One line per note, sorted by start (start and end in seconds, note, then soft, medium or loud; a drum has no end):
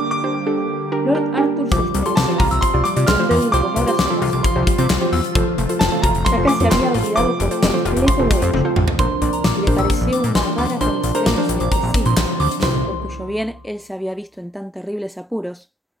0.00 1.68 D3 medium
0.00 5.31 G3 medium
0.00 1.68 A#3 medium
0.00 0.19 D4 medium
0.00 0.19 G4 medium
0.00 1.68 G4 medium
0.00 0.19 A#4 medium
0.11 0.99 D6 loud
0.24 0.44 D4 medium
0.24 0.44 G4 medium
0.24 0.44 C5 medium
0.47 0.86 D4 medium
0.47 0.86 G4 medium
0.47 0.86 A4 medium
0.92 1.12 D4 medium
0.92 1.12 G4 medium
0.92 1.12 A#4 loud
1.15 1.35 D4 medium
1.15 1.35 G4 medium
1.15 1.35 A#4 loud
1.37 1.67 D4 medium
1.37 1.67 G4 medium
1.37 1.67 A#4 loud
1.72 1.80 C2 loud
1.72 5.32 C3 medium
1.72 1.86 F3 medium
1.72 8.95 F3 medium
1.72 2.01 F4 medium
1.72 7.13 F4 medium
1.72 2.01 G4 medium
1.72 2.01 C5 loud
1.72 1.89 D6 loud
1.72 kick loud
1.72 closed hi-hat medium
1.94 2.03 C2 loud
1.94 2.09 G3 medium
1.94 closed hi-hat medium
2.06 2.25 F4 medium
2.06 2.25 G4 medium
2.06 2.25 A4 medium
2.06 2.14 C6 medium
2.06 closed hi-hat medium
2.15 2.26 C2 loud
2.15 2.32 C4 medium
2.15 2.40 A5 medium
2.15 2.25 D6 medium
2.15 snare loud
2.28 2.68 F4 medium
2.28 2.68 G4 medium
2.28 2.68 C5 medium
2.38 2.49 C2 loud
2.38 2.54 F4 loud
2.38 2.62 A#5 medium
2.38 kick medium
2.38 open hi-hat medium
2.51 2.60 C2 loud
2.51 2.68 E6 medium
2.51 closed hi-hat medium
2.61 2.77 F3 medium
2.61 2.85 C6 loud
2.61 kick medium
2.61 closed hi-hat medium
2.74 2.83 C2 loud
2.74 2.94 F4 medium
2.74 2.94 G4 medium
2.74 2.94 D5 medium
2.84 3.00 G3 medium
2.84 3.08 D6 medium
2.84 2.94 D6 medium
2.84 closed hi-hat medium
2.96 3.05 C3 loud
2.96 3.16 F4 medium
2.96 3.16 G4 medium
2.96 3.16 D5 medium
2.96 closed hi-hat medium
3.07 3.17 C2 medium
3.07 3.22 C4 medium
3.07 3.17 C6 medium
3.07 3.54 F6 loud
3.07 snare loud
3.07 clap medium
3.19 3.49 F4 medium
3.19 3.49 G4 medium
3.19 3.49 C5 medium
3.31 3.39 E2 loud
3.31 3.45 F4 medium
3.31 3.39 D6 medium
3.31 open hi-hat medium
3.42 closed hi-hat medium
3.52 3.62 C2 loud
3.52 3.68 F3 medium
3.52 3.83 F4 medium
3.52 3.83 G4 medium
3.52 3.83 C5 medium
3.52 3.70 C6 loud
3.52 4.46 D6 loud
3.52 closed hi-hat medium
3.76 3.85 C2 loud
3.76 3.91 G3 medium
3.76 closed hi-hat medium
3.87 4.07 F4 medium
3.87 4.07 G4 medium
3.87 4.07 C5 medium
3.87 3.96 C6 medium
3.87 closed hi-hat medium
3.99 4.08 C2 loud
3.99 4.13 C4 medium
3.99 4.07 D6 medium
3.99 snare loud
4.10 4.50 F4 medium
4.10 4.50 G4 medium
4.10 4.50 A4 loud
4.22 4.30 C2 loud
4.22 4.36 F4 loud
4.22 open hi-hat medium
4.33 4.42 C2 medium
4.33 4.41 D6 medium
4.33 closed hi-hat medium
4.43 4.59 F3 medium
4.43 5.08 C6 medium
4.43 4.53 C6 medium
4.43 kick medium
4.43 closed hi-hat medium
4.56 4.64 C2 loud
4.56 4.75 F4 medium
4.56 4.75 G4 medium
4.56 4.75 C5 medium
4.67 4.82 G3 medium
4.67 kick loud
4.67 closed hi-hat medium
4.78 4.87 C3 loud
4.78 4.98 F4 medium
4.78 4.98 G4 medium
4.78 4.98 C5 medium
4.78 4.87 D6 medium
4.78 closed hi-hat medium
4.90 4.99 C2 loud
4.90 5.04 C4 medium
4.90 snare loud
4.90 clap medium
5.01 5.31 F4 medium
5.01 5.31 G4 medium
5.01 5.31 C5 loud
5.13 5.21 E2 loud
5.13 5.27 F4 medium
5.13 5.21 E6 medium
5.13 open hi-hat medium
5.24 closed hi-hat medium
5.35 5.44 F1 loud
5.35 8.95 C3 medium
5.35 5.50 F3 medium
5.35 8.95 A3 medium
5.35 5.65 F4 medium
5.35 5.65 A4 medium
5.35 5.65 C5 loud
5.35 kick loud
5.35 closed hi-hat medium
5.58 5.67 F1 loud
5.58 5.73 A3 medium
5.58 closed hi-hat medium
5.69 5.89 F4 medium
5.69 5.89 A4 medium
5.69 5.89 C5 medium
5.69 closed hi-hat medium
5.79 5.90 F1 loud
5.79 5.95 C4 medium
5.79 6.03 A5 medium
5.79 snare loud
5.92 6.32 F4 medium
5.92 6.32 A4 medium
5.92 6.32 C5 medium
6.02 6.12 F1 loud
6.02 6.18 F4 loud
6.02 6.24 A#5 medium
6.02 kick medium
6.02 closed hi-hat medium
6.15 6.24 F1 loud
6.15 closed hi-hat medium
6.25 6.41 F3 medium
6.25 6.49 C6 loud
6.25 kick medium
6.25 closed hi-hat medium
6.38 6.46 F1 medium
6.38 6.57 F4 medium
6.38 6.57 A4 medium
6.38 6.57 C5 medium
6.47 6.63 A3 medium
6.47 6.72 D6 loud
6.47 closed hi-hat medium
6.60 6.69 F2 medium
6.60 6.80 F4 medium
6.60 6.80 A4 medium
6.60 6.80 C5 medium
6.60 closed hi-hat medium
6.70 6.80 F1 loud
6.70 6.86 C4 medium
6.70 7.18 C6 loud
6.70 snare loud
6.70 clap medium
6.83 7.13 F4 medium
6.83 7.13 A4 medium
6.83 7.13 C5 medium
6.94 7.03 A1 loud
6.94 7.09 F4 medium
6.94 open hi-hat medium
7.06 closed hi-hat medium
7.16 7.26 F1 loud
7.16 7.32 F3 medium
7.16 7.47 F4 medium
7.16 8.97 G4 medium
7.16 7.47 A4 medium
7.16 7.47 C5 medium
7.16 8.10 D6 loud
7.16 closed hi-hat medium
7.40 7.49 F1 loud
7.40 7.54 A3 medium
7.40 closed hi-hat medium
7.51 7.71 F4 medium
7.51 7.71 A4 medium
7.51 7.71 C5 medium
7.51 closed hi-hat medium
7.62 7.71 F1 loud
7.62 7.77 C4 medium
7.62 snare loud
7.74 8.13 F4 medium
7.74 8.13 A4 medium
7.74 8.13 C5 loud
7.85 7.94 F1 loud
7.85 8.00 F4 loud
7.85 closed hi-hat medium
7.97 8.05 F1 loud
7.97 closed hi-hat medium
8.06 8.23 F3 medium
8.06 8.71 C6 medium
8.06 kick medium
8.06 closed hi-hat medium
8.19 8.28 F1 loud
8.19 8.39 F4 medium
8.19 8.39 A4 medium
8.19 8.39 C5 medium
8.31 8.45 A3 medium
8.31 kick loud
8.31 closed hi-hat medium
8.42 8.51 F2 loud
8.42 8.62 F4 medium
8.42 8.62 A4 medium
8.42 8.62 C5 medium
8.42 closed hi-hat medium
8.53 8.62 F1 loud
8.53 8.68 C4 medium
8.53 high tom medium
8.65 8.94 F4 medium
8.65 8.94 A4 medium
8.65 8.94 C5 loud
8.76 8.85 A1 medium
8.76 8.91 F4 medium
8.76 mid tom loud
8.88 floor tom loud
8.99 9.08 A#1 loud
8.99 12.59 C3 medium
8.99 12.59 F3 medium
8.99 10.79 A#3 medium
8.99 12.59 D4 medium
8.99 9.19 D4 medium
8.99 9.19 A#4 medium
8.99 9.19 C5 loud
8.99 9.16 C6 loud
8.99 kick loud
8.99 closed hi-hat medium
9.22 9.30 A#1 loud
9.22 9.61 D4 medium
9.22 9.61 A#4 medium
9.22 9.61 D5 loud
9.22 closed hi-hat medium
9.33 9.42 A#5 medium
9.33 closed hi-hat medium
9.44 9.53 A#1 loud
9.44 9.53 D6 medium
9.44 snare loud
9.67 9.76 A#1 loud
9.67 10.46 D4 medium
9.67 10.46 A#4 medium
9.67 10.46 C5 loud
9.67 kick medium
9.67 open hi-hat medium
9.78 9.87 A#1 loud
9.78 9.96 E6 medium
9.78 closed hi-hat medium
9.90 kick medium
9.90 closed hi-hat medium
10.01 10.10 A#1 medium
10.13 10.21 D6 medium
10.13 closed hi-hat medium
10.24 10.33 A#2 medium
10.24 closed hi-hat medium
10.35 10.44 A#1 loud
10.35 10.44 C6 medium
10.35 snare loud
10.58 10.67 D2 loud
10.58 10.67 D6 medium
10.58 open hi-hat medium
10.70 closed hi-hat medium
10.81 10.89 A#1 loud
10.81 12.61 C4 medium
10.81 11.10 D4 medium
10.81 11.10 A#4 medium
10.81 11.10 C5 loud
10.81 10.98 C6 loud
10.81 closed hi-hat medium
11.04 11.12 A#1 loud
11.04 closed hi-hat medium
11.15 11.35 D4 medium
11.15 11.35 A#4 medium
11.15 11.35 C5 loud
11.15 11.23 A#5 medium
11.15 closed hi-hat medium
11.26 11.35 A#1 loud
11.26 11.35 D6 medium
11.26 snare loud
11.38 12.16 D4 medium
11.38 12.17 A#4 medium
11.38 12.16 C5 loud
11.49 11.58 A#1 medium
11.49 closed hi-hat medium
11.60 11.69 A#1 medium
11.60 11.69 D6 medium
11.60 closed hi-hat medium
11.72 11.80 A#5 medium
11.72 kick medium
11.72 closed hi-hat medium
11.83 11.92 A#1 loud
11.94 kick loud
11.94 closed hi-hat medium
12.06 12.14 A#2 medium
12.06 12.14 C6 medium
12.06 closed hi-hat medium
12.17 12.26 A#1 medium
12.17 snare loud
12.17 clap medium
12.40 12.49 D2 loud
12.40 12.48 D6 medium
12.40 open hi-hat medium
12.51 closed hi-hat medium
12.63 12.84 C2 loud
12.63 12.84 C3 medium
12.63 12.84 E3 medium
12.63 12.84 G3 medium
12.63 12.84 E4 medium
12.63 12.84 G4 medium
12.63 12.84 C5 loud
12.63 12.84 C6 medium
12.63 snare loud
12.63 floor tom loud